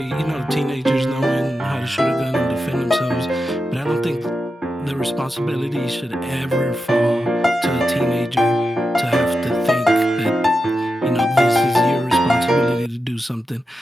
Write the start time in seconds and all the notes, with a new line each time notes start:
Already playing: F5
0.11 D2
0.48 D3 B3 G4
0.85 C3 C5
1.23 E3 A#3 G4 D5
1.60 G2
1.98 E3 A#3 G4 E5
2.34 F2 D5
2.73 F3 A#3 F4
2.91 D#5
3.10 F2
3.29 C5
3.48 F3 A3 D#4
3.85 A#2 A#4
4.24 F3 A#3 D4
4.62 F2
4.99 F3 A#3 D4
5.36 A#2
5.75 F3 A#3 D4
6.13 F2
6.51 F3 A#3 D4 C5
6.88 A#2 D4 D5
7.26 F3 A#3 D4
7.44 F5
7.63 F2
7.81 D5
8.00 F3 A#3 D4
8.37 A#2 D4 G5
8.76 F3 A#3 D4
8.95 F5
9.13 F2 D5
9.50 F3 A#3 D4
9.69 D#5
9.87 A2 F5
10.25 F3 C4 D#4
10.44 A5
10.64 A2
11.01 F3 C4 D#4
11.19 G5
11.37 A#2 D4 F5
11.56 G5
11.75 F3 A#3 D4 A5
12.11 F2 A#5
12.30 F5
12.48 F3 A#3 D4 A#4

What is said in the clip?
You know, teenagers knowing how to shoot a gun and defend themselves, but I don't think the responsibility should ever fall to a teenager to have to think that you know this is your responsibility to do something.